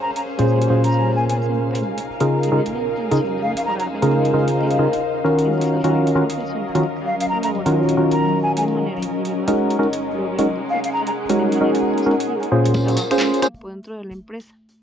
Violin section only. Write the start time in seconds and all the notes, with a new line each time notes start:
Already playing: C#4 G#4 C5 F5
1.83 D#4 G#4 A#4
3.65 C5
5.47 C#4 A#4
8.88 G#3 D#4
10.70 G#4
12.74 C#4 F4 G#4 C5